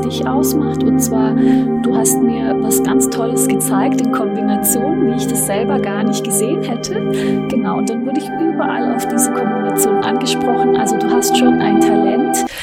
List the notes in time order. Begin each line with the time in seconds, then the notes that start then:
Already playing: F2 D#3 A#3 C4 G4
1.85 A#1
2.27 D2
2.55 C2
3.13 G#1 G#3
4.16 D#1
4.57 C2
6.47 D#1
6.88 A#1
7.33 G#1
7.75 E1 E3 B3 D4 G4 G5
10.05 E4
12.36 D#1 D#3 A#3 C4 G4